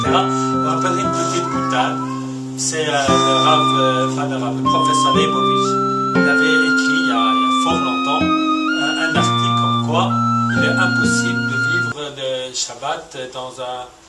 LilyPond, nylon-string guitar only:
\new Staff \with { instrumentName = "Nylon-string guitar" } { \time 6/8 \key c \mixolydian \tempo 4. = 40 c8 c'8 e'8 c'4. | <c e'>4. d'8 g4 | <c' a'>4. f'8 ees'4 | <bes, f'>4. c'8 bes4 | }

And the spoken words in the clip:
Je me rappellerai une petite boutade. C'est euh, le, Rav, euh, le, professeur Leibovitch, il avait écrit il y a, fort longtemps un, article comme quoi il est impossible de vivre le Shabbat dans un,